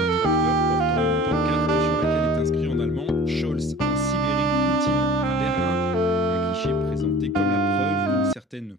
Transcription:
0.00 0.16 F2 medium
0.00 0.10 A#4 loud
0.09 0.27 A4 medium
0.24 1.18 D#2 medium
0.24 0.48 D#4 medium
0.24 0.81 G4 loud
0.60 0.84 F4 medium
0.80 0.99 F4 medium
0.96 1.34 C4 medium
0.96 1.44 A4 medium
1.31 1.93 D#2 medium
1.31 1.67 D4 medium
1.67 2.05 D4 medium
1.67 2.15 G4 medium
2.02 2.96 D#2 medium
2.02 2.38 D#4 medium
2.38 2.62 G4 medium
2.73 2.97 F4 medium
3.09 3.71 D#2 medium
3.09 3.57 F4 medium
3.80 4.73 C2 medium
3.80 4.28 D4 medium
3.80 5.25 D4 loud
4.51 4.75 C4 medium
4.86 5.49 C2 medium
4.86 5.34 D4 medium
5.23 5.96 C4 medium
5.57 6.51 F2 medium
5.57 5.81 F4 medium
5.93 7.01 A3 medium
5.93 6.41 A4 medium
6.64 7.27 D2 medium
6.64 6.88 G4 medium
7.00 7.24 D#4 medium
7.35 8.30 G2 medium
7.35 7.83 D4 medium
7.35 8.08 F4 medium
8.06 8.31 C4 medium
8.06 8.33 D#4 medium

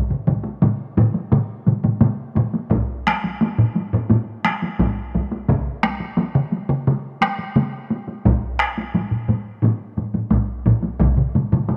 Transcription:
0.10 taiko low-mid medium
0.10 taiko mid medium
0.27 taiko low-mid medium
0.27 taiko mid loud
0.27 taiko high medium
0.44 taiko high medium
0.62 taiko low-mid medium
0.62 taiko mid medium
0.62 taiko high medium
0.97 taiko low-mid loud
0.97 taiko mid medium
0.97 taiko high soft
1.14 taiko high soft
1.32 taiko low-mid medium
1.32 taiko mid loud
1.32 taiko high medium
1.66 taiko low-mid medium
1.66 taiko mid medium
1.66 taiko high medium
1.84 taiko low-mid medium
1.84 taiko mid medium
1.84 taiko high soft
2.01 taiko low-mid medium
2.01 taiko mid medium
2.01 taiko high medium
2.36 taiko low-mid medium
2.36 taiko mid medium
2.36 taiko high medium
2.54 taiko high medium
2.71 taiko medium
2.71 taiko low-mid medium
2.71 taiko high medium
3.07 taiko rim medium
3.07 taiko high medium
3.24 taiko high medium
3.41 taiko high medium
3.58 taiko low-mid loud
3.75 taiko high medium
3.93 taiko low-mid loud
4.10 taiko low-mid medium
4.10 taiko high medium
4.45 taiko rim medium
4.45 taiko high soft
4.62 taiko high soft
4.79 taiko medium
4.79 taiko low-mid medium
4.79 taiko high medium
5.15 taiko medium
5.15 taiko high medium
5.32 taiko high medium
5.49 taiko loud
5.49 taiko mid loud
5.49 taiko high medium
5.83 taiko rim medium
5.83 taiko high medium
6.00 taiko high medium
6.18 taiko high medium
6.35 taiko mid loud
6.52 taiko high soft
6.70 taiko mid medium
6.87 taiko mid medium
6.87 taiko high medium
7.22 taiko rim medium
7.22 taiko high medium
7.39 taiko high soft
7.56 taiko mid loud
7.56 taiko high medium
7.91 taiko high medium
8.08 taiko high medium
8.25 taiko loud
8.25 taiko low-mid medium
8.25 taiko high medium
8.60 taiko rim medium
8.78 taiko high medium
8.94 taiko low-mid medium
8.94 taiko high medium
9.11 taiko low-mid medium
9.28 taiko low-mid medium
9.28 taiko high soft
9.62 taiko low-mid medium
9.62 taiko high medium
9.97 taiko low-mid medium
9.97 taiko high soft
10.14 taiko low-mid medium
10.14 taiko high soft
10.31 taiko medium
10.31 taiko low-mid medium
10.31 taiko high medium
10.66 taiko medium
10.66 taiko low-mid loud
10.66 taiko high medium
10.83 taiko high medium
11.00 taiko medium
11.00 taiko low-mid medium
11.00 taiko mid medium
11.00 taiko high medium
11.17 taiko low-mid medium
11.17 taiko mid medium
11.35 taiko low-mid medium
11.35 taiko mid medium
11.35 taiko high medium
11.52 taiko low-mid medium
11.52 taiko mid medium
11.52 taiko high medium
11.69 taiko low-mid medium
11.69 taiko mid medium
11.69 taiko high medium

